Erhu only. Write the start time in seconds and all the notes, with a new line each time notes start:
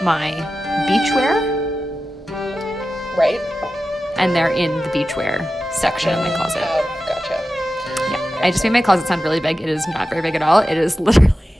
Already playing: D5
0.42 G5
2.33 G4
2.57 A4
2.80 C5
3.28 D5
3.51 C5
3.74 D5
4.14 D5
4.20 C5
4.45 C5
4.69 A4
5.12 E5
5.29 E5
5.38 D5
5.61 C5
6.08 E5
6.55 D5
6.78 C5
7.00 E5
7.23 C5 D5
7.34 D5
7.45 C5
7.91 C5
8.13 D5
8.36 C5
8.84 C5
9.76 G5
9.84 A5
9.91 G5
9.99 A5
10.08 G5
10.16 A5
10.25 G5
10.31 A5
10.42 G5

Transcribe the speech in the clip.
my beachwear, Right? and they're in the beachwear section of my closet. Of gotcha. yeah, I just made my closet sound really big. It is not very big at all. It is literally